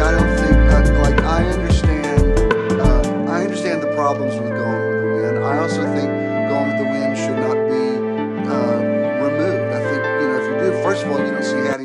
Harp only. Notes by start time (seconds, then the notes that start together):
Already playing: G3 A3 D4 E4 A4
0.18 D4
0.37 G3
0.51 A3
1.03 A3
1.84 E4
2.03 A4
2.36 E4
2.84 D4
3.03 G3
3.17 A3
3.70 A3
4.50 E4
4.70 A4
5.03 E4
5.51 D4
5.70 G3
5.84 A3
6.37 A3
7.18 E4
7.37 A4
7.70 E4
8.17 D4
8.37 G3
8.51 A3
9.04 A3
9.84 E4
10.04 A4
10.37 E4
10.84 D4
11.04 G3
11.18 A3
11.70 A3